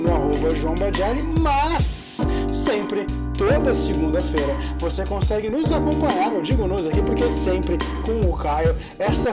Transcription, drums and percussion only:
0.07 kick, closed hi-hat
0.33 cross-stick, closed hi-hat
0.50 closed hi-hat
0.77 closed hi-hat
0.94 cross-stick, closed hi-hat
1.20 closed hi-hat
1.36 kick, closed hi-hat
1.63 closed hi-hat
1.79 kick, closed hi-hat
2.23 kick, closed hi-hat
2.49 closed hi-hat
2.66 cross-stick, closed hi-hat
3.09 closed hi-hat
3.35 closed hi-hat
3.50 kick, closed hi-hat
3.76 closed hi-hat
3.94 closed hi-hat
4.20 closed hi-hat
4.37 cross-stick, closed hi-hat
4.63 closed hi-hat
4.80 closed hi-hat
5.06 closed hi-hat
5.22 kick, closed hi-hat
5.66 kick, closed hi-hat
5.92 closed hi-hat
6.09 cross-stick, closed hi-hat
6.51 kick, closed hi-hat
6.78 closed hi-hat
6.93 kick, closed hi-hat
7.20 cross-stick, closed hi-hat
7.37 closed hi-hat
7.63 closed hi-hat
7.80 cross-stick, closed hi-hat
8.06 closed hi-hat
8.22 kick, closed hi-hat
8.48 closed hi-hat
8.65 kick, closed hi-hat
8.91 closed hi-hat
9.08 kick, closed hi-hat

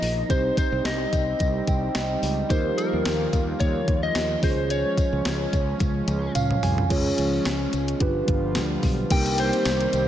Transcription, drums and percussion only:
0.02 open hi-hat, tambourine
0.30 kick, closed hi-hat, tambourine
0.57 kick, closed hi-hat, tambourine
0.85 snare, closed hi-hat, tambourine
1.13 kick, closed hi-hat, tambourine
1.39 kick, closed hi-hat, tambourine
1.67 kick, closed hi-hat, tambourine
1.95 snare, closed hi-hat, tambourine
2.23 open hi-hat, tambourine
2.50 kick, closed hi-hat, tambourine
2.78 closed hi-hat, tambourine
3.05 snare, closed hi-hat, tambourine
3.33 kick, closed hi-hat, tambourine
3.59 kick, closed hi-hat, tambourine
3.88 kick, closed hi-hat
4.15 snare, closed hi-hat, tambourine
4.43 kick, open hi-hat, tambourine
4.70 closed hi-hat, tambourine
4.98 kick, closed hi-hat, tambourine
5.25 snare, closed hi-hat, tambourine
5.53 kick, closed hi-hat, tambourine
5.79 kick, closed hi-hat, high tom, tambourine
6.08 closed hi-hat, mid tom, tambourine
6.35 closed hi-hat, mid tom, tambourine
6.51 mid tom
6.63 floor tom, open hi-hat, tambourine
6.78 floor tom
6.90 kick, closed hi-hat, crash, tambourine
7.18 closed hi-hat, tambourine
7.45 snare, closed hi-hat, tambourine
7.73 closed hi-hat, tambourine
7.88 closed hi-hat
8.00 kick, closed hi-hat
8.28 kick, closed hi-hat
8.55 snare, closed hi-hat, tambourine
8.83 kick, open hi-hat, tambourine
9.10 kick, closed hi-hat, crash, tambourine
9.26 closed hi-hat
9.38 closed hi-hat, tambourine
9.53 closed hi-hat
9.65 snare, closed hi-hat, tambourine
9.81 closed hi-hat
9.93 closed hi-hat, tambourine

